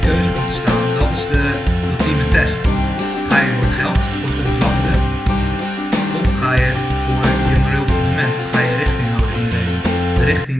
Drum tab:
CC |xxxxxxxx|xxxxxxxx|xxxxxxxx|xxxxxxxx|
SD |--o---o-|-oo---o-|--o---o-|-oo---o-|
BD |o--ooo-o|o--oo--o|o--oo--o|o--oo--o|